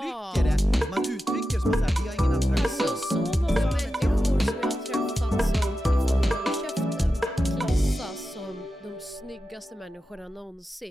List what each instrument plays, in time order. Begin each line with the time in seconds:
0.35 detuned saw bass G1, synth stab A3 B3 D4 F#4, ambient pad G4, kick, closed hi-hat, cabasa
0.51 cabasa
0.56 ambient pad D5, open hi-hat, cabasa
0.74 detuned saw bass D2, snare, closed hi-hat, cabasa
0.81 cross-stick, cabasa
0.96 synth stab A3 B3 D4 F#4, cabasa, high woodblock
1.04 open hi-hat, cabasa
1.19 ambient pad A5, closed hi-hat, cabasa
1.27 synth stab A3 B3 D4 F#4, synth bell D6, closed hi-hat, cabasa
1.42 closed hi-hat, cabasa
1.50 kick, open hi-hat, cabasa
1.65 detuned saw bass G2, synth stab A3 B3 D4 A4, cabasa
1.73 detuned saw bass D1, cross-stick, cabasa
1.88 kick, snare, closed hi-hat, cabasa
1.96 open hi-hat, cabasa, high woodblock
2.11 cabasa
2.19 detuned saw bass C2, synth stab D4 E4 G4 B4, synth bell D6, kick, closed hi-hat, cabasa
2.34 cabasa
2.42 open hi-hat, cabasa
2.57 detuned saw bass G1, snare, closed hi-hat, cabasa
2.65 cross-stick, cabasa
2.80 synth stab D4 E4 G4 B4, snare, cabasa, high woodblock
2.87 synth bell D6, open hi-hat, cabasa
3.02 synth bell D6, closed hi-hat, cabasa
3.10 synth stab E3 F#3 A3 C#4, ambient pad D4, closed hi-hat, cabasa
3.26 closed hi-hat, cabasa
3.33 ambient pad A4, kick, open hi-hat, cabasa
3.48 detuned saw bass D1, synth stab E3 F#3 A3 E4, synth bell D5, cabasa
3.56 detuned saw bass A1, synth bell D5, cross-stick, cabasa
3.71 kick, closed hi-hat, cabasa
3.79 open hi-hat, cabasa
3.94 cabasa, high woodblock
4.02 detuned saw bass G1, synth stab A3 B3 D4 F#4, ambient pad G4, string machine E5, kick, closed hi-hat, cabasa
4.17 cabasa
4.25 open hi-hat, cabasa
4.38 detuned saw bass D2, ambient pad D5, snare, closed hi-hat, cabasa
4.48 cross-stick, cabasa
4.63 synth stab A3 B3 D4 F#4, cabasa, high woodblock
4.71 open hi-hat, cabasa
4.86 ambient pad A5, closed hi-hat, cabasa
4.94 synth stab A3 B3 D4 F#4, synth bell D6, closed hi-hat, cabasa
5.09 closed hi-hat, cabasa
5.16 kick, open hi-hat, cabasa
5.31 detuned saw bass G2, synth stab A3 B3 D4 A4, cabasa
5.39 detuned saw bass D1, cross-stick, cabasa
5.55 kick, snare, closed hi-hat, cabasa
5.62 open hi-hat, cabasa, high woodblock
5.77 cabasa
5.85 detuned saw bass C2, synth stab D4 E4 G4 B4, synth bell D6, kick, closed hi-hat, cabasa
6.00 cabasa
6.08 open hi-hat, cabasa
6.23 detuned saw bass G1, snare, closed hi-hat, cabasa
6.31 synth bell D6, cross-stick, cabasa
6.46 synth stab D4 E4 G4 B4, synth bell D6, snare, cabasa, high woodblock
6.54 open hi-hat, cabasa
6.69 closed hi-hat, cabasa
6.77 synth stab E3 F#3 A3 C#4, closed hi-hat, cabasa
6.92 closed hi-hat, cabasa
7.00 detuned saw bass D1, kick, open hi-hat, cabasa
7.15 cabasa
7.23 cross-stick, cabasa
7.38 synth stab E3 F#3 A3 C#4, kick, closed hi-hat, cabasa
7.45 open hi-hat, cabasa
7.60 cabasa, high woodblock
7.68 detuned saw bass G1, synth stab A3 B3 D4 F#4, ambient pad G4, kick, crash
7.77 ambient pad D5
7.85 ambient pad A5